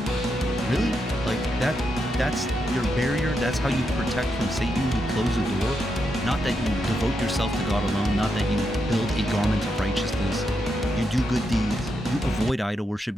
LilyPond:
<<
  \new Staff \with { instrumentName = "Lead electric guitar" } { \time 4/4 \key b \major \tempo 4 = 173 <b b'>4. <cis' cis''>8 <dis' dis''>8 <dis' dis''>8 <cis' cis''>8 <b b'>8 | <dis' dis''>8 <dis' dis''>8 <gis' gis''>8 <fis' fis''>8 <fis' fis''>4. r8 | <b b'>2 <dis' dis''>8 <dis' dis''>8 <cis' cis''>8 <b b'>8 | <e' e''>8 <e' e''>8 <gis' gis''>8 <fis' fis''>8 <fis' fis''>4. r8 |
<cis' cis''>2 <dis' dis''>8 <dis' dis''>8 <cis' cis''>8 <ais ais'>8 | <cis' cis''>8 <cis' cis''>8 <gis' gis''>8 <fis' fis''>8 <fis' fis''>4. r8 | <b b'>4. <cis' cis''>8 <dis' dis''>8 <dis' dis''>8 <cis' cis''>8 <b b'>8~ | <b b'>8. <cis' cis''>8. <b b'>2 r8 |
r1 | }
  \new Staff \with { instrumentName = "Overdriven electric guitar" } { \clef bass \time 4/4 \key b \major <b, dis fis b fis'>2~ <b, dis fis b fis'>8 <b, dis fis b fis'>8 <b, dis fis b fis'>4 | <b, dis fis b fis'>2~ <b, dis fis b fis'>8 <b, dis fis b fis'>8 <b, dis fis b fis'>4 | <e gis b e'>2~ <e gis b e'>8 <e gis b e'>8 <e gis b e'>4 | <e gis b e'>2~ <e gis b e'>8 <e gis b e'>8 <e gis b e'>4 |
<fis, cis fis ais cis'>2~ <fis, cis fis ais cis'>8 <fis, cis fis ais cis'>8 <fis, cis fis ais cis'>4 | <fis, cis fis ais cis'>2~ <fis, cis fis ais cis'>8 <fis, cis fis ais cis'>8 <fis, cis fis ais cis'>8 <gis, dis gis b dis'>8~ | <gis, dis gis b dis'>2 <gis, dis gis b dis'>8 <gis, dis gis b dis'>4 <gis, dis gis b dis'>8~ | <gis, dis gis b dis'>2 <gis, dis gis b dis'>8 <gis, dis gis b dis'>4 r8 |
<b, dis fis>8 <b, dis>8 <b, dis fis>8 <b, dis>8 <b, dis>8 <b, dis>8 <b, dis fis>8 <b, dis>8 | }
  \new Staff \with { instrumentName = "Distorted electric guitar" } { \clef bass \time 4/4 \key b \major <b, fis b>2.~ <b, fis b>8 <b, fis b>8 | <b, fis b>2.~ <b, fis b>8 <b, fis b>8 | <e, b, e>2.~ <e, b, e>8 <e, b, e>8 | <e, b, e>2.~ <e, b, e>8 <e, b, e>8 |
<fis, cis fis>2.~ <fis, cis fis>8 <fis, cis fis>8 | <fis, cis fis>2.~ <fis, cis fis>8 <gis, dis gis>8~ | <gis, dis gis>2. <gis, dis gis>8 <gis, dis gis>8~ | <gis, dis gis>2. <gis, dis gis>8 r8 |
<b, fis b>8 <b, fis>8 <b, fis b>8 <b, fis>8 <b, fis>8 <b, fis>8 <b, fis b>8 <b, fis>8 | }
  \new Staff \with { instrumentName = "Distorted electric guitar" } { \clef bass \time 4/4 \key b \major <b, fis b>2 <b, fis b>2 | <b, fis b>2 <b, fis b>2 | <e, b, e>2 <e, b, e>2 | <e, b, e>2 <e, b, e>2 |
<fis, cis fis>2 <fis, cis fis>2 | <fis, cis fis>2 <fis, cis fis>4. <gis, dis gis>8~ | <gis, dis gis>4. <gis, dis gis>2 <gis, dis gis>8~ | <gis, dis gis>4. <gis, dis gis>2 r8 |
r1 | }
  \new Staff \with { instrumentName = "Picked electric bass" } { \clef bass \time 4/4 \key b \major b,,8 b,,8 fis,8 b,,8 fis,8 b,,8 b,,8 b,,8 | b,,8 b,,8 b,,8 b,,8 b,,8 fis,8 fis,,8 b,,8 | e,,8 e,,8 b,,8 e,,8 b,,8 e,,8 e,,8 e,,8 | e,,8 e,,8 e,,8 e,,8 e,,8 b,,8 b,,8 gis,,8 |
fis,,8 fis,,8 cis,8 fis,,8 cis,8 fis,,8 fis,,8 fis,,8 | fis,,8 fis,,8 fis,,8 fis,,8 fis,,8 cis,8 cis,8 gis,,8 | gis,,8 gis,,8 dis,8 gis,,8 dis,8 gis,,8 gis,,8 gis,,8 | gis,,8 gis,,8 gis,,8 gis,,8 gis,,8 dis,8 dis,8 gis,,8 |
b,,8 b,,8 b,,8 b,,8 b,,8 b,,8 b,,8 b,,8 | }
  \new DrumStaff \with { instrumentName = "Drums" } \drummode { \time 4/4 <cymc bd>8 sn8 <cymc bd>8 sn8 <cymc bd>8 sn8 <cymc bd>8 sn8 | <cymc bd>8 sn8 <cymc bd>8 sn8 <cymc bd>8 sn8 <cymc bd>8 sn8 | <cymc bd>8 sn8 <cymc bd>8 sn8 <cymc bd>8 sn8 <cymc bd>8 sn8 | <cymc bd>8 sn8 <cymc bd>8 sn8 <cymc bd>8 sn8 <bd sn>8 sn8 |
<cymc bd>8 sn8 <cymc bd>8 sn8 <cymc bd>8 sn8 <cymc bd>8 sn8 | <cymc bd>8 sn8 <cymc bd>8 sn8 <cymc bd>8 sn8 <cymc bd>8 sn8 | <cymc bd>8 sn8 <cymc bd>8 sn8 <cymc bd>8 sn8 <cymc bd>8 sn8 | <cymc bd>8 sn8 <cymc bd>8 sn8 <cymc bd>8 sn8 <bd sn>8 sn8 |
<cymc bd>8 sn8 <cymc bd>8 sn16 bd16 <cymc bd>8 sn8 <cymc bd>8 sn8 | }
>>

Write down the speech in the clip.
Really? Like that that's your barrier, that's how you protect from Satan, you close a door? Not that you devote yourself to God alone, not that you build a garment of righteousness, you do good deeds, you avoid idol worship.